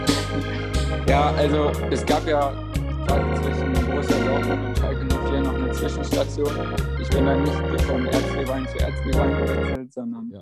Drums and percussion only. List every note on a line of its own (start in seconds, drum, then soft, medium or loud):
0.07 snare medium
0.07 ride medium
0.07 tambourine medium
0.41 ride soft
0.73 kick loud
0.73 ride soft
0.73 tambourine medium
1.08 kick medium
1.08 crash medium
1.42 closed hi-hat soft
1.74 closed hi-hat soft
2.08 snare medium
2.08 closed hi-hat medium
2.42 closed hi-hat soft
2.74 kick medium
2.74 closed hi-hat soft
3.09 kick loud
3.09 closed hi-hat medium
3.43 closed hi-hat soft
3.75 kick medium
3.75 snare soft
3.75 closed hi-hat soft
4.09 snare medium
4.09 closed hi-hat medium
4.43 closed hi-hat soft
4.76 kick medium
4.76 closed hi-hat soft
5.10 kick loud
5.10 closed hi-hat medium
5.44 closed hi-hat soft
5.77 closed hi-hat medium
6.11 snare medium
6.11 closed hi-hat medium
6.45 snare soft
6.45 closed hi-hat soft
6.77 kick medium
6.77 closed hi-hat soft
7.12 kick loud
7.12 closed hi-hat medium
7.46 closed hi-hat soft
7.78 kick medium
7.78 snare soft
7.78 closed hi-hat medium
8.12 snare medium
8.12 closed hi-hat medium
8.46 closed hi-hat soft
8.79 kick medium
8.79 closed hi-hat soft
9.13 kick loud
9.13 closed hi-hat medium
9.47 closed hi-hat soft